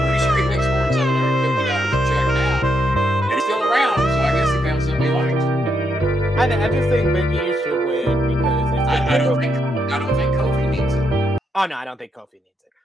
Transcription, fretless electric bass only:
Already playing: C2
0.90 C3
1.58 G2
1.92 C2
2.62 C2
2.94 G2
3.97 C2
4.98 C3
5.67 G2
6.01 G1
6.70 G1
7.03 D2
8.07 C2
9.09 C3
9.77 G2
10.11 C2
10.78 C2
11.13 G2

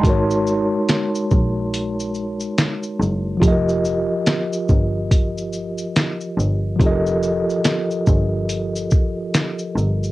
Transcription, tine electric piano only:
Already playing: A5 C6
0.00 G#3 D#4
0.04 F#4 A#4
0.09 C#5
3.37 F3 F4
3.42 G4 A4
3.48 A#4 D#5
6.76 F3 F4
6.81 G4 A4
6.86 D#5
6.90 A#4

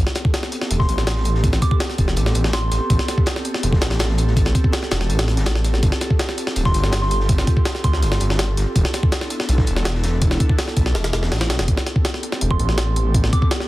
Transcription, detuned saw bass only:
0.71 E1
0.89 A1
1.99 E1
2.17 A1
2.35 A1
2.72 A1
2.90 A1
3.63 E1
3.82 A1
4.91 E1
5.10 A1
5.37 G1
5.46 A1
5.83 G1
6.56 D1
6.74 G1
7.84 D2
8.03 G1
8.21 G1
8.57 G1
8.76 E1
9.49 B1
9.67 E1
10.77 B1
10.95 E1
11.14 E1
11.32 A1
11.50 B1
11.59 E1
11.68 A1
12.42 E1
12.60 A1

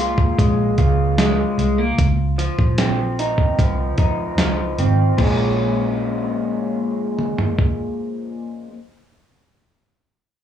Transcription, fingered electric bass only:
Already playing: C2
0.38 A#1
0.78 C#2
1.58 C2
1.98 C#2
2.59 A#1
3.59 C2
3.98 F2
4.38 C#2
4.78 G#1
5.19 A#1

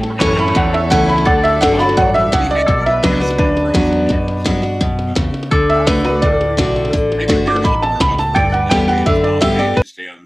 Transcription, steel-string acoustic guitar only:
Already playing: A2
0.20 E3 A3 C#4 E4
0.37 C#4 E4
0.55 E2
0.90 E3 A3 C#4 E4
1.25 D3
1.61 D3 A3 D4 F#4
1.79 D4 F#4
1.97 G2
2.32 C#3
2.68 B2
3.03 F#3 B3 D4 F#4
3.20 D4 F#4
3.38 F#2
3.74 F#3 B3 D4 F#4
4.09 B2
4.45 F#3 B3 D4 F#4
4.62 D4 F#4
4.81 B2
5.15 C#3
5.51 D3
5.87 D3 A3 D4 F#4
6.04 D4 F#4
6.22 A2
6.57 D3 A3 D4 F#4
6.93 D3
7.28 D3 A3 D4 F#4
7.46 D4 F#4
7.65 B2
8.00 A2
8.36 G2
8.70 D3 G3 B3 G4
8.88 B3 G4
9.06 D3
9.41 D3 G3 B3 G4
9.59 B3 G4
9.77 G2

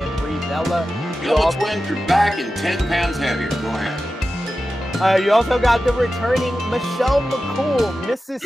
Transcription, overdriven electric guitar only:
Already playing: F3 A3 C4 F4 A4
0.88 F3 A3 C4 F4 A4
1.36 C3 E3 G3 C4 E4 A#4
2.32 C3 E3 G3 C4 E4 A#4
2.79 D3 A3 D4 F4 A4
3.74 D3 A3 D4 F4 A4
4.21 F3 A3 C4 F4 A4
5.16 F3 A3 C4 F4 A4
5.63 F3 A3 C4 F4 A4
6.58 F3 A3 C4 F4 A4
7.06 C3 E3 G3 C4 E4 A#4
8.02 C3 E3 G3 C4 E4 A#4

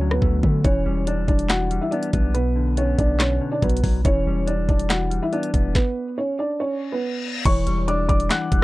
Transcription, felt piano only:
0.11 B3 B4
0.65 C#4 C#5
1.07 D4 D5
1.28 D4 D5
1.50 F#4 F#5
1.81 E4 E5
1.91 D4 D5
2.34 B3 B4
2.78 C#4 C#5
2.98 D4 D5
3.20 C#4 C#5
3.52 D4 D5
3.63 B3 B4
4.06 C#4 C#5
4.47 D4 D5
4.69 D4 D5
4.90 F#4 F#5
5.22 E4 E5
5.33 D4 D5
5.75 B3 B4
6.18 C#4 C#5
6.39 D4 D5
6.60 C#4 C#5
6.92 B3 B4
7.46 C#5 C#6
7.88 D5 D6
8.09 D5 D6
8.31 F#5 F#6

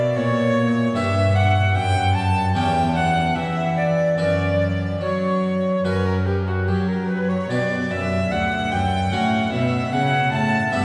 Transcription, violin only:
Already playing: D5
0.17 C#5
0.96 E5
1.36 F#5
1.75 G5
2.15 A5
2.56 G5
2.96 F#5
3.36 E5
3.77 D5
4.18 D5
5.01 C#5
5.85 B4
6.06 A#4
6.28 G4
6.47 F#4
6.68 G4
6.89 A#4
7.09 B4
7.30 C#5
7.51 D5
7.91 E5
8.32 F#5
8.72 G5
9.12 F#5
9.52 E5
9.92 F#5
10.32 A5
10.72 E5

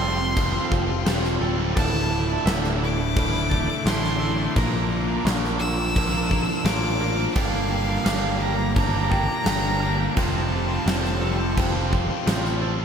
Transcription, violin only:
Already playing: C6
1.76 A5
2.84 D6
3.86 C6
4.57 A#5
5.59 E6
6.65 D6
7.35 F5
8.41 A#5
8.76 A#5
10.18 A5

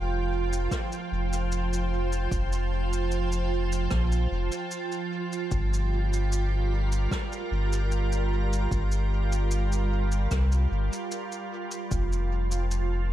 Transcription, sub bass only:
Already playing: F1
1.12 F1
2.31 F1
3.92 A#1
4.31 F1
5.51 G1
7.51 G1
8.71 G1
10.31 C2
10.71 G1
11.91 F1

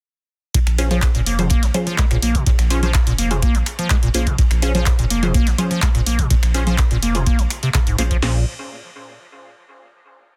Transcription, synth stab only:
0.78 C#4 F4 G#4 C5
0.91 C#4 F4 G#4 C5
1.39 C#4 F4 G#4 C5
1.74 C#4 F4 G#4 C5
2.70 C#4 F4 G#4 C5
2.83 C#4 F4 G#4 C5
3.31 C#4 F4 G#4 C5
4.14 C#4 F4 G#4 C5
4.62 C#4 F4 G#4 C5
4.75 C#4 F4 G#4 C5
5.23 C#4 F4 G#4 C5
5.58 C#4 F4 G#4 C5
6.54 C#4 F4 G#4 C5
6.67 C#4 F4 G#4 C5
7.15 C#4 F4 G#4 C5
7.98 C#4 F4 G#4 C5
8.22 C#4 F4 G#4 C5

